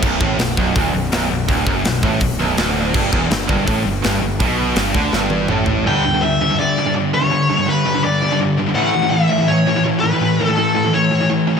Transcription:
0.02 B0 B1, kick, crash
0.21 A1 A2, kick
0.39 B0 B1, snare, open hi-hat
0.57 B0 B1, kick
0.76 D1 D2, kick, open hi-hat
0.93 B0 B1
1.12 B0 B1, snare, open hi-hat
1.30 B0 B1
1.49 D1 D2, kick, open hi-hat
1.66 F#1 F#2, kick
1.85 B0 B1, snare, open hi-hat
2.03 A1 A2, kick
2.20 B0 B1, kick, open hi-hat
2.39 B0 B1
2.57 D1 D2, snare, open hi-hat
2.94 G1 G2, kick, crash
3.12 E1 E2, kick
3.31 G1 G2, snare, open hi-hat
3.49 G1 G2, kick
3.67 A1 A2, kick, open hi-hat
3.86 G1 G2
4.04 G1 G2, snare, open hi-hat
4.22 G1 G2
4.40 B1 B2, kick, open hi-hat
4.76 G1 G2, snare, open hi-hat
4.94 D2 D3, kick
5.12 G1 G2, snare
5.30 high tom
5.48 A1 A2, mid tom
5.66 floor tom
5.86 G2 D3 G3 G5
6.05 G2 D3
6.14 G2 D3
6.22 G2 D3 E5
6.41 G2 D3
6.50 G2 D3
6.59 G2 D3 G3 D5
6.78 G2 D3
6.86 G2 D3
6.96 G2 D3
7.13 G2 D3 C#5
7.23 G2 D3
7.31 G2 D3 G3
7.50 G2 D3
7.59 G2 D3
7.68 G2 D3 B4
7.86 G2 D3
7.95 G2 D3
8.04 G2 D3 G3 D5
8.23 G2 D3
8.31 G2 D3
8.40 G2 D3
8.58 G2 D3
8.66 G2 D3
8.74 A2 E3 A3 F#5
8.80 A3
8.92 A2 E3
9.02 A2 E3
9.10 A2 E3 E5
9.29 A2 E3
9.38 A2 E3
9.42 A2
9.47 A2 E3 C#5
9.52 A3
9.66 A2 E3
9.75 A2 E3
9.85 A2 E3
10.00 A2 E3 B4
10.13 A2 E3
10.21 A2 E3 A3
10.40 A2 E3
10.45 A2 E3 A4
10.56 A2 E3 A4
10.75 A2 E3
10.84 A2 E3
10.93 A2 E3 A3 C#5
11.11 A2 E3
11.21 A2 E3
11.30 A2 E3
11.48 A2 E3

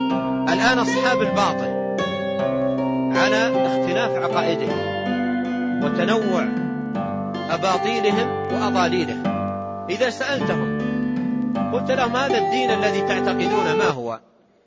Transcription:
Already playing: G3 A#4
0.10 C2 C3
0.48 A#4
0.87 C5
1.23 G2 G3
1.66 A#4
1.98 G2 C#5
2.39 C2 C3
2.78 A#4
3.15 C5
3.53 C3 G4
3.91 A#2
4.30 A2 E4
4.67 G1 G2 F4
5.06 B3
5.45 B3
5.81 D2 D3
6.21 B3
6.57 D2
6.95 G1 G2
7.34 F4
7.73 G4
8.11 G2 D3
8.49 B3
9.24 G1 G2
10.39 D2 D3
10.80 B3
11.16 D2
11.55 G1 G2
11.94 F4
12.30 G4
12.68 G2 D3
13.07 B3
13.45 A4
13.82 D2 D3

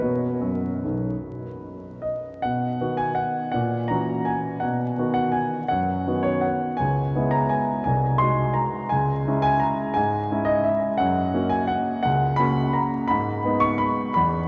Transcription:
0.00 B2 B3 F#4 B4
0.41 F#2
0.84 B1
2.02 D#5
2.42 B2 F#5
2.81 D#3 B3 F#4
2.97 G#5
3.15 F#5
3.52 A#2 F#5
3.88 E3 C#4 F#4 A#5
4.25 G#5
4.60 B2 F#5
4.98 D#3 B3 F#4
5.14 F#5
5.32 G#5
5.68 F#2 F#5
6.07 D#3 B3 F#4
6.23 C#5
6.41 F#5
6.77 C#2 G#5
7.15 G#3 B3 E4
7.31 A#5
7.49 G#5
7.84 C2 G#5
8.18 G#3 D#4 F#4 C6
8.54 A#5
8.89 C#2 G#5
9.26 G#3 C#4 E4
9.42 G#5
9.60 A#5
9.94 G#2 G#5
10.30 G#3 C#4 E4
10.45 D#5
10.64 E5
10.98 F#2 F#5
11.34 A#3 C#4 F#4
11.49 G#5
11.67 F#5
12.03 C#2 F#5
12.36 A#3 C#4 F#4 B5
12.73 A#5
13.08 G#2 B5
13.44 G#3 B3 D#4
13.60 C#6
13.78 B5
14.14 E2 B5

